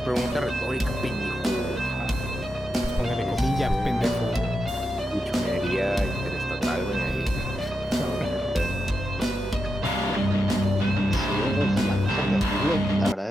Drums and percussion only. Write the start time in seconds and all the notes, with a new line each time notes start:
0.16 snare, open hi-hat
0.80 kick, open hi-hat
1.44 snare, open hi-hat
2.09 kick, open hi-hat
2.74 snare, open hi-hat
3.38 kick, open hi-hat
4.03 snare, open hi-hat
4.36 kick
4.68 open hi-hat
5.33 snare, open hi-hat
5.97 kick, open hi-hat
6.62 snare, open hi-hat
7.27 kick, open hi-hat
7.91 snare, open hi-hat
8.56 kick, open hi-hat
8.88 kick
9.21 snare, open hi-hat
9.53 kick
9.85 open hi-hat
10.49 snare, open hi-hat
11.13 kick, open hi-hat
11.76 snare, open hi-hat
12.41 kick, open hi-hat
13.05 snare, open hi-hat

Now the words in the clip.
pregunta retórica, pendejo. Ajá. Pues póngale Este- comillas, pendejo. Buchonería interestatal, güey, ahí. Cabrón el pedo. Sí, güey, es una cosa terrible. La verdad